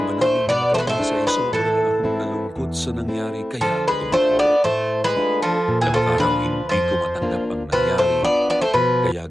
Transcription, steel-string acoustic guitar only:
0, 0, Header, 1, 2, 480
1, 0, Start_track
1, 0, Tempo, 522648
1, 1388, Time_signature, 4, 2, 24, 8
1, 4258, Tempo, 511945
1, 8461, End_track
2, 0, Start_track
2, 0, Title_t, "Steel-string acoustic guitar"
2, 0, Program_c, 0, 25
2, 0, Note_on_c, 0, 62, 52
2, 0, Note_on_c, 0, 64, 49
2, 0, Note_on_c, 0, 68, 58
2, 326, Note_off_c, 0, 62, 0
2, 330, Note_off_c, 0, 64, 0
2, 333, Note_off_c, 0, 68, 0
2, 431, Note_on_c, 0, 47, 65
2, 895, Note_off_c, 0, 47, 0
2, 912, Note_on_c, 0, 62, 54
2, 916, Note_on_c, 0, 64, 49
2, 917, Note_on_c, 0, 68, 62
2, 1295, Note_off_c, 0, 64, 0
2, 1297, Note_off_c, 0, 62, 0
2, 1298, Note_off_c, 0, 68, 0
2, 1396, Note_on_c, 0, 45, 66
2, 1859, Note_off_c, 0, 45, 0
2, 1869, Note_on_c, 0, 57, 54
2, 1873, Note_on_c, 0, 60, 51
2, 1881, Note_on_c, 0, 64, 60
2, 2253, Note_off_c, 0, 57, 0
2, 2257, Note_off_c, 0, 60, 0
2, 2259, Note_off_c, 0, 64, 0
2, 2352, Note_on_c, 0, 40, 70
2, 2815, Note_off_c, 0, 40, 0
2, 2831, Note_on_c, 0, 57, 50
2, 2836, Note_on_c, 0, 60, 45
2, 2840, Note_on_c, 0, 64, 62
2, 3212, Note_off_c, 0, 57, 0
2, 3215, Note_off_c, 0, 60, 0
2, 3218, Note_off_c, 0, 64, 0
2, 3312, Note_on_c, 0, 50, 71
2, 3772, Note_off_c, 0, 50, 0
2, 3784, Note_on_c, 0, 57, 50
2, 3789, Note_on_c, 0, 62, 52
2, 3796, Note_on_c, 0, 65, 60
2, 4164, Note_off_c, 0, 57, 0
2, 4168, Note_off_c, 0, 62, 0
2, 4169, Note_off_c, 0, 65, 0
2, 4266, Note_on_c, 0, 45, 70
2, 4732, Note_off_c, 0, 45, 0
2, 4749, Note_on_c, 0, 57, 53
2, 4753, Note_on_c, 0, 62, 49
2, 4760, Note_on_c, 0, 65, 62
2, 5134, Note_off_c, 0, 57, 0
2, 5134, Note_off_c, 0, 62, 0
2, 5139, Note_off_c, 0, 65, 0
2, 5237, Note_on_c, 0, 46, 71
2, 5699, Note_off_c, 0, 46, 0
2, 5714, Note_on_c, 0, 46, 53
2, 5719, Note_on_c, 0, 62, 50
2, 5727, Note_on_c, 0, 65, 61
2, 6097, Note_off_c, 0, 46, 0
2, 6100, Note_off_c, 0, 62, 0
2, 6104, Note_off_c, 0, 65, 0
2, 6204, Note_on_c, 0, 41, 68
2, 6662, Note_off_c, 0, 41, 0
2, 6678, Note_on_c, 0, 58, 56
2, 6686, Note_on_c, 0, 62, 50
2, 6686, Note_on_c, 0, 65, 61
2, 7059, Note_off_c, 0, 58, 0
2, 7060, Note_off_c, 0, 62, 0
2, 7062, Note_off_c, 0, 65, 0
2, 7159, Note_on_c, 0, 47, 69
2, 7617, Note_off_c, 0, 47, 0
2, 7623, Note_on_c, 0, 59, 50
2, 7626, Note_on_c, 0, 62, 47
2, 7633, Note_on_c, 0, 65, 63
2, 8005, Note_off_c, 0, 59, 0
2, 8008, Note_off_c, 0, 62, 0
2, 8009, Note_off_c, 0, 65, 0
2, 8106, Note_on_c, 0, 47, 73
2, 8461, Note_off_c, 0, 47, 0
2, 8461, End_track
0, 0, End_of_file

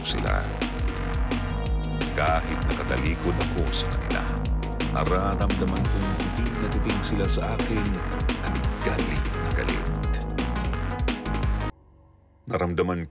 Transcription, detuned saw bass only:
0, 0, Header, 1, 2, 480
1, 0, Start_track
1, 0, Key_signature, 5, "minor"
1, 0, Tempo, 348837
1, 367, Time_signature, 4, 2, 24, 8
1, 16098, End_track
2, 0, Start_track
2, 0, Title_t, "Detuned saw bass"
2, 0, Program_c, 0, 39
2, 368, Note_on_c, 0, 32, 99
2, 828, Note_off_c, 0, 32, 0
2, 847, Note_on_c, 0, 30, 97
2, 2028, Note_off_c, 0, 30, 0
2, 2767, Note_on_c, 0, 30, 98
2, 3948, Note_off_c, 0, 30, 0
2, 4207, Note_on_c, 0, 32, 100
2, 4668, Note_off_c, 0, 32, 0
2, 4688, Note_on_c, 0, 30, 98
2, 5869, Note_off_c, 0, 30, 0
2, 8048, Note_on_c, 0, 32, 98
2, 8509, Note_off_c, 0, 32, 0
2, 8528, Note_on_c, 0, 30, 97
2, 9709, Note_off_c, 0, 30, 0
2, 10448, Note_on_c, 0, 30, 97
2, 11628, Note_off_c, 0, 30, 0
2, 11888, Note_on_c, 0, 32, 100
2, 12349, Note_off_c, 0, 32, 0
2, 12367, Note_on_c, 0, 30, 96
2, 13548, Note_off_c, 0, 30, 0
2, 14767, Note_on_c, 0, 30, 99
2, 14988, Note_off_c, 0, 30, 0
2, 15727, Note_on_c, 0, 32, 102
2, 16098, Note_off_c, 0, 32, 0
2, 16098, End_track
0, 0, End_of_file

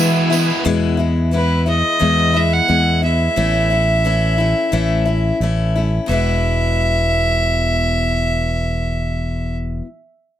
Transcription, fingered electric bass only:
0, 0, Header, 1, 2, 480
1, 0, Start_track
1, 0, Key_signature, 4, "major"
1, 0, Tempo, 677966
1, 466, Time_signature, 4, 2, 24, 8
1, 7360, End_track
2, 0, Start_track
2, 0, Title_t, "Fingered electric bass"
2, 0, Program_c, 0, 33
2, 0, Note_on_c, 0, 52, 86
2, 359, Note_off_c, 0, 52, 0
2, 466, Note_on_c, 0, 40, 92
2, 1286, Note_off_c, 0, 40, 0
2, 1428, Note_on_c, 0, 40, 89
2, 1837, Note_off_c, 0, 40, 0
2, 1909, Note_on_c, 0, 40, 94
2, 2318, Note_off_c, 0, 40, 0
2, 2388, Note_on_c, 0, 33, 94
2, 3208, Note_off_c, 0, 33, 0
2, 3349, Note_on_c, 0, 33, 91
2, 3758, Note_off_c, 0, 33, 0
2, 3826, Note_on_c, 0, 33, 82
2, 4236, Note_off_c, 0, 33, 0
2, 4311, Note_on_c, 0, 28, 82
2, 6939, Note_off_c, 0, 28, 0
2, 7360, End_track
0, 0, End_of_file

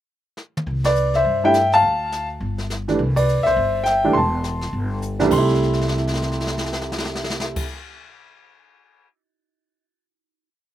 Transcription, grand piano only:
0, 0, Header, 1, 2, 480
1, 0, Start_track
1, 0, Key_signature, 0, "major"
1, 0, Tempo, 290135
1, 1103, Time_signature, 4, 2, 24, 8
1, 17777, End_track
2, 0, Start_track
2, 0, Title_t, "Grand piano"
2, 0, Program_c, 0, 0
2, 1413, Note_on_c, 0, 74, 92
2, 1438, Note_on_c, 0, 71, 58
2, 1866, Note_off_c, 0, 71, 0
2, 1900, Note_off_c, 0, 74, 0
2, 1909, Note_on_c, 0, 76, 84
2, 1926, Note_on_c, 0, 72, 62
2, 2350, Note_off_c, 0, 72, 0
2, 2373, Note_on_c, 0, 55, 57
2, 2374, Note_off_c, 0, 76, 0
2, 2376, Note_on_c, 0, 57, 53
2, 2383, Note_on_c, 0, 62, 53
2, 2387, Note_on_c, 0, 64, 67
2, 2397, Note_on_c, 0, 79, 97
2, 2399, Note_on_c, 0, 76, 78
2, 2534, Note_off_c, 0, 55, 0
2, 2535, Note_off_c, 0, 57, 0
2, 2539, Note_off_c, 0, 62, 0
2, 2541, Note_off_c, 0, 64, 0
2, 2826, Note_off_c, 0, 76, 0
2, 2871, Note_off_c, 0, 79, 0
2, 2873, Note_on_c, 0, 81, 119
2, 2889, Note_on_c, 0, 77, 75
2, 3749, Note_off_c, 0, 81, 0
2, 3757, Note_off_c, 0, 77, 0
2, 4764, Note_on_c, 0, 55, 51
2, 4766, Note_on_c, 0, 52, 60
2, 4768, Note_on_c, 0, 57, 55
2, 4781, Note_on_c, 0, 62, 65
2, 4928, Note_off_c, 0, 55, 0
2, 4929, Note_off_c, 0, 52, 0
2, 4930, Note_off_c, 0, 57, 0
2, 4937, Note_off_c, 0, 62, 0
2, 5233, Note_on_c, 0, 74, 80
2, 5268, Note_on_c, 0, 71, 60
2, 5678, Note_on_c, 0, 76, 98
2, 5698, Note_off_c, 0, 71, 0
2, 5727, Note_off_c, 0, 74, 0
2, 5733, Note_on_c, 0, 72, 67
2, 6313, Note_off_c, 0, 76, 0
2, 6343, Note_off_c, 0, 72, 0
2, 6346, Note_on_c, 0, 79, 96
2, 6405, Note_on_c, 0, 76, 70
2, 6689, Note_on_c, 0, 52, 62
2, 6691, Note_on_c, 0, 57, 58
2, 6694, Note_on_c, 0, 55, 57
2, 6696, Note_on_c, 0, 62, 72
2, 6807, Note_off_c, 0, 79, 0
2, 6838, Note_off_c, 0, 76, 0
2, 6838, Note_on_c, 0, 84, 85
2, 6848, Note_off_c, 0, 52, 0
2, 6849, Note_off_c, 0, 57, 0
2, 6851, Note_off_c, 0, 55, 0
2, 6851, Note_off_c, 0, 62, 0
2, 6907, Note_on_c, 0, 81, 66
2, 8218, Note_off_c, 0, 84, 0
2, 8253, Note_off_c, 0, 81, 0
2, 8592, Note_on_c, 0, 36, 72
2, 8595, Note_on_c, 0, 52, 61
2, 8596, Note_on_c, 0, 57, 58
2, 8597, Note_on_c, 0, 55, 55
2, 8604, Note_on_c, 0, 62, 79
2, 8705, Note_on_c, 0, 48, 63
2, 8742, Note_off_c, 0, 55, 0
2, 8758, Note_off_c, 0, 36, 0
2, 8759, Note_off_c, 0, 52, 0
2, 8760, Note_off_c, 0, 57, 0
2, 8763, Note_off_c, 0, 62, 0
2, 8766, Note_on_c, 0, 55, 59
2, 8809, Note_on_c, 0, 84, 74
2, 8833, Note_on_c, 0, 57, 60
2, 8899, Note_on_c, 0, 64, 68
2, 12546, Note_off_c, 0, 84, 0
2, 12560, Note_off_c, 0, 48, 0
2, 12591, Note_off_c, 0, 55, 0
2, 12624, Note_off_c, 0, 57, 0
2, 12657, Note_off_c, 0, 64, 0
2, 17777, End_track
0, 0, End_of_file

